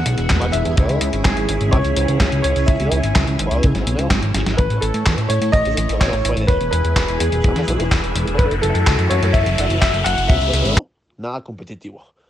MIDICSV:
0, 0, Header, 1, 6, 480
1, 0, Start_track
1, 0, Tempo, 476190
1, 780, Time_signature, 4, 2, 24, 8
1, 10877, End_track
2, 0, Start_track
2, 0, Title_t, "Grand piano"
2, 0, Program_c, 0, 0
2, 0, Note_on_c, 0, 78, 105
2, 525, Note_on_c, 0, 76, 95
2, 555, Note_off_c, 0, 78, 0
2, 767, Note_on_c, 0, 64, 88
2, 780, Note_off_c, 0, 76, 0
2, 1246, Note_on_c, 0, 68, 90
2, 1268, Note_off_c, 0, 64, 0
2, 1725, Note_on_c, 0, 73, 94
2, 1748, Note_off_c, 0, 68, 0
2, 2427, Note_off_c, 0, 73, 0
2, 2442, Note_on_c, 0, 73, 88
2, 2684, Note_on_c, 0, 76, 90
2, 2699, Note_off_c, 0, 73, 0
2, 4092, Note_off_c, 0, 76, 0
2, 4609, Note_on_c, 0, 71, 95
2, 4846, Note_on_c, 0, 69, 91
2, 4862, Note_off_c, 0, 71, 0
2, 5327, Note_on_c, 0, 73, 92
2, 5348, Note_off_c, 0, 69, 0
2, 5556, Note_off_c, 0, 73, 0
2, 5567, Note_on_c, 0, 75, 110
2, 6046, Note_on_c, 0, 73, 100
2, 6068, Note_off_c, 0, 75, 0
2, 6524, Note_on_c, 0, 71, 102
2, 6548, Note_off_c, 0, 73, 0
2, 6748, Note_off_c, 0, 71, 0
2, 6763, Note_on_c, 0, 71, 98
2, 7243, Note_on_c, 0, 68, 79
2, 7266, Note_off_c, 0, 71, 0
2, 8171, Note_off_c, 0, 68, 0
2, 8445, Note_on_c, 0, 71, 90
2, 8501, Note_off_c, 0, 71, 0
2, 8685, Note_on_c, 0, 69, 97
2, 9167, Note_on_c, 0, 73, 88
2, 9187, Note_off_c, 0, 69, 0
2, 9396, Note_off_c, 0, 73, 0
2, 9405, Note_on_c, 0, 76, 107
2, 9869, Note_off_c, 0, 76, 0
2, 9884, Note_on_c, 0, 76, 104
2, 10124, Note_on_c, 0, 78, 105
2, 10140, Note_off_c, 0, 76, 0
2, 10366, Note_on_c, 0, 76, 99
2, 10379, Note_off_c, 0, 78, 0
2, 10877, Note_off_c, 0, 76, 0
2, 10877, End_track
3, 0, Start_track
3, 0, Title_t, "String machine"
3, 0, Program_c, 1, 50
3, 0, Note_on_c, 1, 59, 80
3, 0, Note_on_c, 1, 64, 73
3, 0, Note_on_c, 1, 68, 83
3, 742, Note_off_c, 1, 59, 0
3, 782, Note_on_c, 1, 61, 79
3, 4580, Note_off_c, 1, 64, 0
3, 4580, Note_off_c, 1, 68, 0
3, 4583, Note_off_c, 1, 61, 0
3, 4620, Note_on_c, 1, 57, 82
3, 4620, Note_on_c, 1, 64, 88
3, 4620, Note_on_c, 1, 69, 72
3, 4621, Note_on_c, 1, 73, 74
3, 6521, Note_off_c, 1, 57, 0
3, 6521, Note_off_c, 1, 64, 0
3, 6521, Note_off_c, 1, 69, 0
3, 6521, Note_off_c, 1, 73, 0
3, 6539, Note_on_c, 1, 64, 81
3, 6540, Note_on_c, 1, 68, 71
3, 6540, Note_on_c, 1, 71, 86
3, 8441, Note_off_c, 1, 68, 0
3, 8441, Note_off_c, 1, 71, 0
3, 8459, Note_on_c, 1, 69, 89
3, 8460, Note_on_c, 1, 66, 75
3, 10341, Note_off_c, 1, 64, 0
3, 10361, Note_off_c, 1, 66, 0
3, 10361, Note_off_c, 1, 69, 0
3, 10380, Note_on_c, 1, 76, 87
3, 10381, Note_on_c, 1, 61, 84
3, 10381, Note_on_c, 1, 71, 71
3, 10382, Note_on_c, 1, 68, 72
3, 10877, Note_off_c, 1, 61, 0
3, 10877, Note_off_c, 1, 68, 0
3, 10877, Note_off_c, 1, 71, 0
3, 10877, Note_off_c, 1, 76, 0
3, 10877, End_track
4, 0, Start_track
4, 0, Title_t, "Analog synth bass"
4, 0, Program_c, 2, 38
4, 60, Note_on_c, 2, 35, 89
4, 159, Note_off_c, 2, 35, 0
4, 181, Note_on_c, 2, 28, 77
4, 279, Note_off_c, 2, 28, 0
4, 308, Note_on_c, 2, 28, 101
4, 403, Note_off_c, 2, 28, 0
4, 420, Note_on_c, 2, 28, 75
4, 519, Note_off_c, 2, 28, 0
4, 541, Note_on_c, 2, 28, 98
4, 639, Note_off_c, 2, 28, 0
4, 660, Note_on_c, 2, 28, 82
4, 759, Note_off_c, 2, 28, 0
4, 784, Note_on_c, 2, 37, 102
4, 881, Note_off_c, 2, 37, 0
4, 900, Note_on_c, 2, 37, 75
4, 998, Note_off_c, 2, 37, 0
4, 1019, Note_on_c, 2, 37, 92
4, 1118, Note_off_c, 2, 37, 0
4, 1142, Note_on_c, 2, 32, 77
4, 1240, Note_off_c, 2, 32, 0
4, 1262, Note_on_c, 2, 32, 100
4, 1360, Note_off_c, 2, 32, 0
4, 1382, Note_on_c, 2, 32, 78
4, 1479, Note_off_c, 2, 32, 0
4, 1502, Note_on_c, 2, 32, 94
4, 1600, Note_off_c, 2, 32, 0
4, 1622, Note_on_c, 2, 32, 79
4, 1719, Note_off_c, 2, 32, 0
4, 1741, Note_on_c, 2, 37, 98
4, 1839, Note_off_c, 2, 37, 0
4, 1860, Note_on_c, 2, 37, 73
4, 1959, Note_off_c, 2, 37, 0
4, 1980, Note_on_c, 2, 37, 91
4, 2079, Note_off_c, 2, 37, 0
4, 2101, Note_on_c, 2, 37, 81
4, 2199, Note_off_c, 2, 37, 0
4, 2219, Note_on_c, 2, 37, 106
4, 2318, Note_off_c, 2, 37, 0
4, 2340, Note_on_c, 2, 37, 76
4, 2439, Note_off_c, 2, 37, 0
4, 2462, Note_on_c, 2, 37, 97
4, 2560, Note_off_c, 2, 37, 0
4, 2582, Note_on_c, 2, 37, 81
4, 2680, Note_off_c, 2, 37, 0
4, 2702, Note_on_c, 2, 37, 97
4, 2800, Note_off_c, 2, 37, 0
4, 2821, Note_on_c, 2, 37, 74
4, 2919, Note_off_c, 2, 37, 0
4, 2941, Note_on_c, 2, 37, 97
4, 3039, Note_off_c, 2, 37, 0
4, 3059, Note_on_c, 2, 32, 81
4, 3158, Note_off_c, 2, 32, 0
4, 3181, Note_on_c, 2, 37, 101
4, 3279, Note_off_c, 2, 37, 0
4, 3299, Note_on_c, 2, 37, 75
4, 3398, Note_off_c, 2, 37, 0
4, 3420, Note_on_c, 2, 32, 97
4, 3519, Note_off_c, 2, 32, 0
4, 3539, Note_on_c, 2, 37, 77
4, 3638, Note_off_c, 2, 37, 0
4, 3669, Note_on_c, 2, 37, 102
4, 3763, Note_off_c, 2, 37, 0
4, 3777, Note_on_c, 2, 32, 74
4, 3877, Note_off_c, 2, 32, 0
4, 3899, Note_on_c, 2, 35, 91
4, 3998, Note_off_c, 2, 35, 0
4, 4018, Note_on_c, 2, 37, 81
4, 4118, Note_off_c, 2, 37, 0
4, 4138, Note_on_c, 2, 32, 104
4, 4238, Note_off_c, 2, 32, 0
4, 4257, Note_on_c, 2, 32, 73
4, 4357, Note_off_c, 2, 32, 0
4, 4378, Note_on_c, 2, 32, 100
4, 4478, Note_off_c, 2, 32, 0
4, 4499, Note_on_c, 2, 32, 82
4, 4598, Note_off_c, 2, 32, 0
4, 4624, Note_on_c, 2, 33, 99
4, 4721, Note_off_c, 2, 33, 0
4, 4739, Note_on_c, 2, 33, 73
4, 4838, Note_off_c, 2, 33, 0
4, 4859, Note_on_c, 2, 33, 90
4, 4958, Note_off_c, 2, 33, 0
4, 4979, Note_on_c, 2, 45, 80
4, 5078, Note_off_c, 2, 45, 0
4, 5106, Note_on_c, 2, 40, 96
4, 5201, Note_off_c, 2, 40, 0
4, 5218, Note_on_c, 2, 45, 77
4, 5318, Note_off_c, 2, 45, 0
4, 5338, Note_on_c, 2, 45, 95
4, 5438, Note_off_c, 2, 45, 0
4, 5458, Note_on_c, 2, 45, 81
4, 5557, Note_off_c, 2, 45, 0
4, 5578, Note_on_c, 2, 33, 105
4, 5678, Note_off_c, 2, 33, 0
4, 5699, Note_on_c, 2, 33, 78
4, 5798, Note_off_c, 2, 33, 0
4, 5819, Note_on_c, 2, 33, 90
4, 5918, Note_off_c, 2, 33, 0
4, 5939, Note_on_c, 2, 33, 81
4, 6038, Note_off_c, 2, 33, 0
4, 6058, Note_on_c, 2, 33, 105
4, 6158, Note_off_c, 2, 33, 0
4, 6179, Note_on_c, 2, 33, 75
4, 6278, Note_off_c, 2, 33, 0
4, 6298, Note_on_c, 2, 33, 94
4, 6398, Note_off_c, 2, 33, 0
4, 6418, Note_on_c, 2, 33, 82
4, 6517, Note_off_c, 2, 33, 0
4, 6537, Note_on_c, 2, 28, 97
4, 6637, Note_off_c, 2, 28, 0
4, 6659, Note_on_c, 2, 28, 76
4, 6758, Note_off_c, 2, 28, 0
4, 6779, Note_on_c, 2, 28, 95
4, 6878, Note_off_c, 2, 28, 0
4, 6899, Note_on_c, 2, 40, 78
4, 6998, Note_off_c, 2, 40, 0
4, 7018, Note_on_c, 2, 28, 106
4, 7117, Note_off_c, 2, 28, 0
4, 7138, Note_on_c, 2, 28, 78
4, 7238, Note_off_c, 2, 28, 0
4, 7258, Note_on_c, 2, 40, 94
4, 7358, Note_off_c, 2, 40, 0
4, 7378, Note_on_c, 2, 28, 82
4, 7478, Note_off_c, 2, 28, 0
4, 7503, Note_on_c, 2, 28, 105
4, 7600, Note_off_c, 2, 28, 0
4, 7618, Note_on_c, 2, 40, 78
4, 7718, Note_off_c, 2, 40, 0
4, 7738, Note_on_c, 2, 35, 94
4, 7838, Note_off_c, 2, 35, 0
4, 7858, Note_on_c, 2, 28, 79
4, 7958, Note_off_c, 2, 28, 0
4, 7979, Note_on_c, 2, 28, 101
4, 8078, Note_off_c, 2, 28, 0
4, 8098, Note_on_c, 2, 28, 77
4, 8198, Note_off_c, 2, 28, 0
4, 8218, Note_on_c, 2, 28, 100
4, 8318, Note_off_c, 2, 28, 0
4, 8338, Note_on_c, 2, 28, 81
4, 8438, Note_off_c, 2, 28, 0
4, 8456, Note_on_c, 2, 30, 104
4, 8557, Note_off_c, 2, 30, 0
4, 8579, Note_on_c, 2, 30, 78
4, 8678, Note_off_c, 2, 30, 0
4, 8698, Note_on_c, 2, 30, 93
4, 8798, Note_off_c, 2, 30, 0
4, 8817, Note_on_c, 2, 42, 77
4, 8917, Note_off_c, 2, 42, 0
4, 8941, Note_on_c, 2, 37, 101
4, 9039, Note_off_c, 2, 37, 0
4, 9057, Note_on_c, 2, 42, 73
4, 9157, Note_off_c, 2, 42, 0
4, 9178, Note_on_c, 2, 42, 101
4, 9278, Note_off_c, 2, 42, 0
4, 9297, Note_on_c, 2, 42, 81
4, 9397, Note_off_c, 2, 42, 0
4, 9415, Note_on_c, 2, 30, 101
4, 9516, Note_off_c, 2, 30, 0
4, 9539, Note_on_c, 2, 30, 78
4, 9638, Note_off_c, 2, 30, 0
4, 9659, Note_on_c, 2, 30, 93
4, 9758, Note_off_c, 2, 30, 0
4, 9777, Note_on_c, 2, 30, 77
4, 9877, Note_off_c, 2, 30, 0
4, 9898, Note_on_c, 2, 30, 105
4, 9998, Note_off_c, 2, 30, 0
4, 10017, Note_on_c, 2, 30, 78
4, 10117, Note_off_c, 2, 30, 0
4, 10137, Note_on_c, 2, 30, 92
4, 10237, Note_off_c, 2, 30, 0
4, 10258, Note_on_c, 2, 30, 83
4, 10358, Note_off_c, 2, 30, 0
4, 10378, Note_on_c, 2, 37, 103
4, 10477, Note_off_c, 2, 37, 0
4, 10497, Note_on_c, 2, 37, 79
4, 10597, Note_off_c, 2, 37, 0
4, 10617, Note_on_c, 2, 37, 94
4, 10717, Note_off_c, 2, 37, 0
4, 10737, Note_on_c, 2, 32, 79
4, 10837, Note_off_c, 2, 32, 0
4, 10877, End_track
5, 0, Start_track
5, 0, Title_t, "Riser"
5, 0, Program_c, 3, 103
5, 4620, Note_on_c, 3, 60, 77
5, 10877, Note_off_c, 3, 60, 0
5, 10877, End_track
6, 0, Start_track
6, 0, Title_t, "Drums"
6, 58, Note_on_c, 9, 42, 88
6, 159, Note_off_c, 9, 42, 0
6, 178, Note_on_c, 9, 42, 38
6, 279, Note_off_c, 9, 42, 0
6, 298, Note_on_c, 9, 38, 107
6, 298, Note_on_c, 9, 39, 92
6, 298, Note_on_c, 9, 42, 62
6, 308, Note_on_c, 9, 36, 92
6, 399, Note_off_c, 9, 38, 0
6, 399, Note_off_c, 9, 39, 0
6, 399, Note_off_c, 9, 42, 0
6, 409, Note_off_c, 9, 36, 0
6, 419, Note_on_c, 9, 42, 39
6, 520, Note_off_c, 9, 42, 0
6, 538, Note_on_c, 9, 42, 92
6, 638, Note_off_c, 9, 42, 0
6, 659, Note_on_c, 9, 42, 38
6, 760, Note_off_c, 9, 42, 0
6, 779, Note_on_c, 9, 42, 65
6, 784, Note_on_c, 9, 36, 114
6, 880, Note_off_c, 9, 42, 0
6, 885, Note_off_c, 9, 36, 0
6, 899, Note_on_c, 9, 42, 39
6, 999, Note_off_c, 9, 42, 0
6, 1018, Note_on_c, 9, 42, 96
6, 1119, Note_off_c, 9, 42, 0
6, 1138, Note_on_c, 9, 42, 38
6, 1239, Note_off_c, 9, 42, 0
6, 1258, Note_on_c, 9, 38, 108
6, 1258, Note_on_c, 9, 39, 89
6, 1258, Note_on_c, 9, 42, 66
6, 1262, Note_on_c, 9, 36, 99
6, 1359, Note_off_c, 9, 38, 0
6, 1359, Note_off_c, 9, 39, 0
6, 1359, Note_off_c, 9, 42, 0
6, 1363, Note_off_c, 9, 36, 0
6, 1379, Note_on_c, 9, 42, 39
6, 1479, Note_off_c, 9, 42, 0
6, 1498, Note_on_c, 9, 42, 91
6, 1599, Note_off_c, 9, 42, 0
6, 1619, Note_on_c, 9, 42, 39
6, 1720, Note_off_c, 9, 42, 0
6, 1739, Note_on_c, 9, 42, 64
6, 1742, Note_on_c, 9, 36, 109
6, 1840, Note_off_c, 9, 42, 0
6, 1843, Note_off_c, 9, 36, 0
6, 1860, Note_on_c, 9, 42, 39
6, 1960, Note_off_c, 9, 42, 0
6, 1980, Note_on_c, 9, 42, 91
6, 2081, Note_off_c, 9, 42, 0
6, 2100, Note_on_c, 9, 42, 41
6, 2201, Note_off_c, 9, 42, 0
6, 2219, Note_on_c, 9, 36, 98
6, 2220, Note_on_c, 9, 38, 107
6, 2220, Note_on_c, 9, 39, 90
6, 2220, Note_on_c, 9, 42, 63
6, 2320, Note_off_c, 9, 36, 0
6, 2321, Note_off_c, 9, 38, 0
6, 2321, Note_off_c, 9, 39, 0
6, 2321, Note_off_c, 9, 42, 0
6, 2341, Note_on_c, 9, 42, 40
6, 2441, Note_off_c, 9, 42, 0
6, 2460, Note_on_c, 9, 42, 91
6, 2561, Note_off_c, 9, 42, 0
6, 2580, Note_on_c, 9, 42, 38
6, 2681, Note_off_c, 9, 42, 0
6, 2700, Note_on_c, 9, 42, 67
6, 2702, Note_on_c, 9, 36, 124
6, 2801, Note_off_c, 9, 42, 0
6, 2803, Note_off_c, 9, 36, 0
6, 2820, Note_on_c, 9, 42, 42
6, 2921, Note_off_c, 9, 42, 0
6, 2939, Note_on_c, 9, 42, 94
6, 3040, Note_off_c, 9, 42, 0
6, 3059, Note_on_c, 9, 42, 40
6, 3160, Note_off_c, 9, 42, 0
6, 3179, Note_on_c, 9, 38, 111
6, 3179, Note_on_c, 9, 39, 96
6, 3179, Note_on_c, 9, 42, 65
6, 3182, Note_on_c, 9, 36, 91
6, 3280, Note_off_c, 9, 38, 0
6, 3280, Note_off_c, 9, 39, 0
6, 3280, Note_off_c, 9, 42, 0
6, 3282, Note_off_c, 9, 36, 0
6, 3300, Note_on_c, 9, 42, 40
6, 3401, Note_off_c, 9, 42, 0
6, 3420, Note_on_c, 9, 42, 96
6, 3521, Note_off_c, 9, 42, 0
6, 3540, Note_on_c, 9, 42, 41
6, 3640, Note_off_c, 9, 42, 0
6, 3660, Note_on_c, 9, 42, 66
6, 3670, Note_on_c, 9, 36, 120
6, 3761, Note_off_c, 9, 42, 0
6, 3771, Note_off_c, 9, 36, 0
6, 3779, Note_on_c, 9, 38, 35
6, 3779, Note_on_c, 9, 42, 41
6, 3880, Note_off_c, 9, 38, 0
6, 3880, Note_off_c, 9, 42, 0
6, 3900, Note_on_c, 9, 42, 95
6, 4001, Note_off_c, 9, 42, 0
6, 4020, Note_on_c, 9, 42, 41
6, 4121, Note_off_c, 9, 42, 0
6, 4138, Note_on_c, 9, 36, 105
6, 4139, Note_on_c, 9, 38, 107
6, 4139, Note_on_c, 9, 39, 99
6, 4139, Note_on_c, 9, 42, 67
6, 4239, Note_off_c, 9, 36, 0
6, 4240, Note_off_c, 9, 38, 0
6, 4240, Note_off_c, 9, 39, 0
6, 4240, Note_off_c, 9, 42, 0
6, 4259, Note_on_c, 9, 42, 41
6, 4360, Note_off_c, 9, 42, 0
6, 4379, Note_on_c, 9, 38, 61
6, 4379, Note_on_c, 9, 42, 93
6, 4480, Note_off_c, 9, 38, 0
6, 4480, Note_off_c, 9, 42, 0
6, 4500, Note_on_c, 9, 38, 67
6, 4500, Note_on_c, 9, 42, 40
6, 4601, Note_off_c, 9, 38, 0
6, 4601, Note_off_c, 9, 42, 0
6, 4620, Note_on_c, 9, 42, 67
6, 4624, Note_on_c, 9, 36, 116
6, 4721, Note_off_c, 9, 42, 0
6, 4725, Note_off_c, 9, 36, 0
6, 4741, Note_on_c, 9, 42, 40
6, 4842, Note_off_c, 9, 42, 0
6, 4861, Note_on_c, 9, 42, 93
6, 4962, Note_off_c, 9, 42, 0
6, 4981, Note_on_c, 9, 42, 40
6, 5082, Note_off_c, 9, 42, 0
6, 5101, Note_on_c, 9, 38, 114
6, 5101, Note_on_c, 9, 39, 100
6, 5101, Note_on_c, 9, 42, 66
6, 5106, Note_on_c, 9, 36, 91
6, 5202, Note_off_c, 9, 38, 0
6, 5202, Note_off_c, 9, 39, 0
6, 5202, Note_off_c, 9, 42, 0
6, 5207, Note_off_c, 9, 36, 0
6, 5221, Note_on_c, 9, 42, 39
6, 5321, Note_off_c, 9, 42, 0
6, 5340, Note_on_c, 9, 42, 95
6, 5441, Note_off_c, 9, 42, 0
6, 5460, Note_on_c, 9, 42, 41
6, 5561, Note_off_c, 9, 42, 0
6, 5578, Note_on_c, 9, 36, 108
6, 5579, Note_on_c, 9, 42, 62
6, 5679, Note_off_c, 9, 36, 0
6, 5680, Note_off_c, 9, 42, 0
6, 5699, Note_on_c, 9, 42, 39
6, 5800, Note_off_c, 9, 42, 0
6, 5819, Note_on_c, 9, 42, 89
6, 5920, Note_off_c, 9, 42, 0
6, 5940, Note_on_c, 9, 42, 40
6, 6041, Note_off_c, 9, 42, 0
6, 6059, Note_on_c, 9, 36, 108
6, 6060, Note_on_c, 9, 38, 115
6, 6060, Note_on_c, 9, 39, 99
6, 6060, Note_on_c, 9, 42, 67
6, 6160, Note_off_c, 9, 36, 0
6, 6161, Note_off_c, 9, 38, 0
6, 6161, Note_off_c, 9, 39, 0
6, 6161, Note_off_c, 9, 42, 0
6, 6179, Note_on_c, 9, 42, 42
6, 6280, Note_off_c, 9, 42, 0
6, 6299, Note_on_c, 9, 42, 95
6, 6400, Note_off_c, 9, 42, 0
6, 6419, Note_on_c, 9, 42, 39
6, 6520, Note_off_c, 9, 42, 0
6, 6537, Note_on_c, 9, 36, 123
6, 6540, Note_on_c, 9, 42, 65
6, 6637, Note_off_c, 9, 36, 0
6, 6640, Note_off_c, 9, 42, 0
6, 6659, Note_on_c, 9, 42, 39
6, 6760, Note_off_c, 9, 42, 0
6, 6780, Note_on_c, 9, 42, 91
6, 6881, Note_off_c, 9, 42, 0
6, 6901, Note_on_c, 9, 42, 37
6, 7002, Note_off_c, 9, 42, 0
6, 7018, Note_on_c, 9, 36, 103
6, 7021, Note_on_c, 9, 38, 116
6, 7021, Note_on_c, 9, 39, 107
6, 7021, Note_on_c, 9, 42, 63
6, 7119, Note_off_c, 9, 36, 0
6, 7122, Note_off_c, 9, 38, 0
6, 7122, Note_off_c, 9, 39, 0
6, 7122, Note_off_c, 9, 42, 0
6, 7141, Note_on_c, 9, 42, 40
6, 7242, Note_off_c, 9, 42, 0
6, 7261, Note_on_c, 9, 42, 93
6, 7362, Note_off_c, 9, 42, 0
6, 7381, Note_on_c, 9, 42, 40
6, 7482, Note_off_c, 9, 42, 0
6, 7502, Note_on_c, 9, 42, 66
6, 7504, Note_on_c, 9, 36, 117
6, 7603, Note_off_c, 9, 42, 0
6, 7605, Note_off_c, 9, 36, 0
6, 7621, Note_on_c, 9, 38, 39
6, 7621, Note_on_c, 9, 42, 41
6, 7722, Note_off_c, 9, 38, 0
6, 7722, Note_off_c, 9, 42, 0
6, 7741, Note_on_c, 9, 42, 94
6, 7842, Note_off_c, 9, 42, 0
6, 7861, Note_on_c, 9, 42, 39
6, 7961, Note_off_c, 9, 42, 0
6, 7979, Note_on_c, 9, 36, 108
6, 7981, Note_on_c, 9, 38, 114
6, 7981, Note_on_c, 9, 39, 95
6, 7981, Note_on_c, 9, 42, 65
6, 8080, Note_off_c, 9, 36, 0
6, 8082, Note_off_c, 9, 38, 0
6, 8082, Note_off_c, 9, 39, 0
6, 8082, Note_off_c, 9, 42, 0
6, 8102, Note_on_c, 9, 42, 39
6, 8202, Note_off_c, 9, 42, 0
6, 8221, Note_on_c, 9, 42, 88
6, 8321, Note_off_c, 9, 42, 0
6, 8341, Note_on_c, 9, 42, 36
6, 8442, Note_off_c, 9, 42, 0
6, 8457, Note_on_c, 9, 36, 120
6, 8461, Note_on_c, 9, 42, 66
6, 8558, Note_off_c, 9, 36, 0
6, 8562, Note_off_c, 9, 42, 0
6, 8581, Note_on_c, 9, 42, 37
6, 8682, Note_off_c, 9, 42, 0
6, 8700, Note_on_c, 9, 42, 88
6, 8801, Note_off_c, 9, 42, 0
6, 8820, Note_on_c, 9, 42, 38
6, 8921, Note_off_c, 9, 42, 0
6, 8939, Note_on_c, 9, 38, 127
6, 8939, Note_on_c, 9, 39, 104
6, 8939, Note_on_c, 9, 42, 64
6, 8941, Note_on_c, 9, 36, 102
6, 9040, Note_off_c, 9, 38, 0
6, 9040, Note_off_c, 9, 39, 0
6, 9040, Note_off_c, 9, 42, 0
6, 9042, Note_off_c, 9, 36, 0
6, 9060, Note_on_c, 9, 42, 39
6, 9161, Note_off_c, 9, 42, 0
6, 9179, Note_on_c, 9, 42, 90
6, 9280, Note_off_c, 9, 42, 0
6, 9300, Note_on_c, 9, 42, 37
6, 9400, Note_off_c, 9, 42, 0
6, 9415, Note_on_c, 9, 36, 110
6, 9419, Note_on_c, 9, 42, 62
6, 9516, Note_off_c, 9, 36, 0
6, 9520, Note_off_c, 9, 42, 0
6, 9539, Note_on_c, 9, 42, 40
6, 9640, Note_off_c, 9, 42, 0
6, 9659, Note_on_c, 9, 42, 90
6, 9760, Note_off_c, 9, 42, 0
6, 9780, Note_on_c, 9, 42, 38
6, 9881, Note_off_c, 9, 42, 0
6, 9899, Note_on_c, 9, 36, 103
6, 9900, Note_on_c, 9, 38, 117
6, 9900, Note_on_c, 9, 39, 101
6, 9900, Note_on_c, 9, 42, 63
6, 9999, Note_off_c, 9, 36, 0
6, 10000, Note_off_c, 9, 38, 0
6, 10000, Note_off_c, 9, 39, 0
6, 10000, Note_off_c, 9, 42, 0
6, 10020, Note_on_c, 9, 42, 38
6, 10121, Note_off_c, 9, 42, 0
6, 10139, Note_on_c, 9, 42, 89
6, 10240, Note_off_c, 9, 42, 0
6, 10259, Note_on_c, 9, 42, 37
6, 10360, Note_off_c, 9, 42, 0
6, 10379, Note_on_c, 9, 36, 127
6, 10379, Note_on_c, 9, 42, 60
6, 10479, Note_off_c, 9, 36, 0
6, 10480, Note_off_c, 9, 42, 0
6, 10499, Note_on_c, 9, 42, 37
6, 10600, Note_off_c, 9, 42, 0
6, 10619, Note_on_c, 9, 42, 90
6, 10720, Note_off_c, 9, 42, 0
6, 10740, Note_on_c, 9, 42, 36
6, 10840, Note_off_c, 9, 42, 0
6, 10877, End_track
0, 0, End_of_file